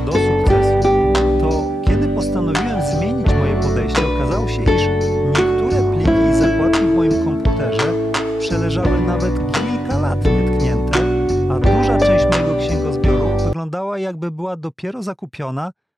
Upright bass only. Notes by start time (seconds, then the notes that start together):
0.13 F#1
0.47 G1
1.01 B1
1.52 D2
1.87 G1
2.92 E1
3.27 F#1
3.81 B1
4.31 A1
4.67 F#1
5.71 G1
6.05 A1
6.60 E1
7.11 E2
7.46 A1
8.51 A1
8.85 B1
9.40 F#1
9.91 F#1
10.25 B1
11.30 F#1
11.64 G1
12.18 B1
12.69 D2
13.04 G1